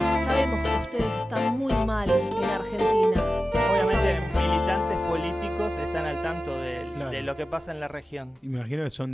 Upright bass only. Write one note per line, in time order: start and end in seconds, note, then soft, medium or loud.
0.00 0.78 D2 medium
0.99 1.56 A1 medium
1.71 1.99 A1 medium
2.06 2.93 G1 medium
3.15 3.46 E1 medium
3.54 3.87 A#1 medium
3.93 4.27 C2 medium
4.34 8.30 D2 medium